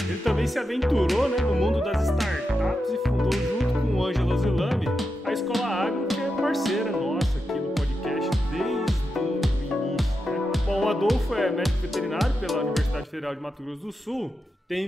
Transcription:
Already playing: F#2 E4 F#4 A4
0.27 D2 E4 F#4 B4
0.82 D2 B4
0.97 E4 F#4 B4
1.10 snare, clap
1.38 D2
1.52 E4 F#4 B4
1.66 C#5
1.81 E5
1.93 D2
2.08 E4 F#4 D5
2.21 D5, snare, clap
2.49 A1 C#5
2.63 E4 F#4 B4
2.77 B4
3.05 B1
3.19 D4 A4 B4
3.32 snare, clap
3.60 B1
3.75 D4 A4 B4
4.16 B1
4.30 D4 A4 B4
4.44 high tom
4.58 mid tom
4.71 F#2, mid tom
4.86 D4 A4 B4, floor tom
4.99 G3 C#4 E4 B4, snare
5.26 C#4 E4 B4
5.55 snare
5.82 C#4 E4 B4
6.10 snare
6.38 C#4 E4 B4
6.66 snare
6.93 C#4 E4 B4
7.21 F#3 C#4 A4, kick, snare
7.49 E4 F#4 A4
7.77 kick, snare
8.04 E4 F#4 A4
8.32 kick, snare
8.60 E4 F#4 A4
8.88 kick, snare
9.15 F#3 D4 E4 F#4 B4
9.43 kick, snare
9.71 D4 E4 F#4 C#5
9.99 kick, snare
10.26 D4 E4 F#4 B4
10.54 kick, snare
10.82 D4 E4 F#4 B4
11.10 kick, snare
11.37 D4 E4 F#4 B4
11.65 A3 F#4, kick, snare, closed hi-hat
11.93 D4 A4 B4, closed hi-hat
12.21 kick, snare, closed hi-hat
12.49 D4 A4 B4, closed hi-hat
12.76 kick, snare, closed hi-hat

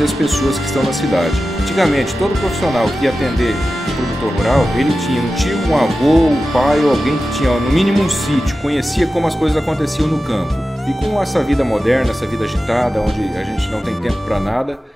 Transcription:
Already playing: F#1 A2 D3 A3 F4
0.04 D3 A3 F4
0.08 snare
0.22 snare
0.32 G1 G2 D3 G3 A#3 D4 G4 D5, kick, closed hi-hat, splash
0.45 kick
0.56 G1 A#3 D4 G4 F5, closed hi-hat
0.60 G3
0.81 D2 G2 D3 G3 A#3 D4 G4 A#4 G5, snare, closed hi-hat
1.07 G3 A#3 D4 G4, closed hi-hat
1.21 G4 F5, closed hi-hat
1.33 F2, kick, closed hi-hat
1.58 G2 G3 A#3 D4 G4 F5, kick, closed hi-hat
1.62 G4
1.71 closed hi-hat
1.84 G1 G3 A#3 D4 G4, snare, closed hi-hat
2.07 D1 G3 A#3 D4 G4, closed hi-hat
2.35 F1 F2 C3 F3 G3 C4 F4 F5, kick, closed hi-hat
2.47 kick
2.60 F3 G3 C4 F4 G4 G5, closed hi-hat
2.85 F1 F2 C3 F3 G3 C4 F4 G4 G5, snare, closed hi-hat
3.10 F1 G3 C4 F4, closed hi-hat
3.15 F3
3.24 closed hi-hat
3.36 F1 F4 F5, kick, closed hi-hat
3.62 F3 G3 C4 F4, kick, closed hi-hat
3.87 F1 F3 G3 C4 E4 F4 E5, snare, closed hi-hat
4.09 F3 G3 C4 F4, closed hi-hat
4.37 A#1 A#2 F3 A#3 D4 F4 A#4 F5, kick, closed hi-hat
4.51 kick
4.63 A#1 A#3 D4 F4 A4 A#4 G5, closed hi-hat
4.88 F2 A#2 F3 A#3 D4 F4 A#4 A5, snare, closed hi-hat
5.14 A#3 D4 F4 A#4, closed hi-hat
5.27 A4 G5, closed hi-hat
5.39 G2 A#4 F5, kick, closed hi-hat
5.64 A#2 A#3 D4 F4 A4 A#4 G5, kick, closed hi-hat
5.77 closed hi-hat
5.89 A#1 A#3 D4 A4 A5, snare, closed hi-hat
5.93 F4 A#4
6.15 D1 D2 A2 D3 A3 F4, kick, closed hi-hat
6.30 G4 G5
6.42 D1 D2 A2 D3 A3 D4 F4 D5, closed hi-hat
6.67 A3 F4 F5, closed hi-hat
6.71 D3
6.81 D4 D5
6.93 D1 D2 A2 D3 A3 F4, snare, closed hi-hat
7.19 D1 D3 A3 D4 F4 D5, closed hi-hat
7.31 snare, closed hi-hat
7.44 D1, kick, closed hi-hat
7.70 D3 A3 F4, kick, closed hi-hat
7.95 D1 A2 D3 A3 F4, snare, closed hi-hat
8.00 D5
8.19 D3 A3 F4, snare
8.33 floor tom
8.46 D1 F5, kick, crash
8.71 D1 G5, closed hi-hat
8.97 A1, kick, snare, closed hi-hat
9.23 closed hi-hat
9.48 D1, kick, closed hi-hat
9.53 F5
9.73 C2, closed hi-hat
9.79 D5
9.99 A#1, kick, snare, closed hi-hat
10.04 D5
10.23 C2, closed hi-hat
10.50 C2 E5, kick, closed hi-hat
10.76 G5, closed hi-hat
11.01 C2, kick, snare, closed hi-hat
11.28 closed hi-hat
11.52 G1 E5, kick, closed hi-hat
11.78 E1 D5, closed hi-hat
12.04 F1 D5, kick, snare, closed hi-hat
12.30 G1, closed hi-hat
12.55 G1 F5, kick, closed hi-hat
12.81 G1 G5, closed hi-hat
13.07 D1, kick, snare, closed hi-hat
13.32 closed hi-hat
13.58 G1 F5, kick, closed hi-hat
13.83 F2 D5, closed hi-hat
14.00 B4
14.08 G1 D5, kick, snare, closed hi-hat
14.34 G1, closed hi-hat

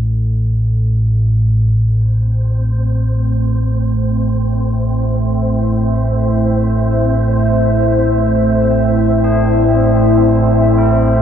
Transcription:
Already playing: A1 A2
1.72 A2 A3 C4 C5
1.76 A1
3.09 E4
3.39 E5
4.41 C5
9.24 D4
10.78 E4

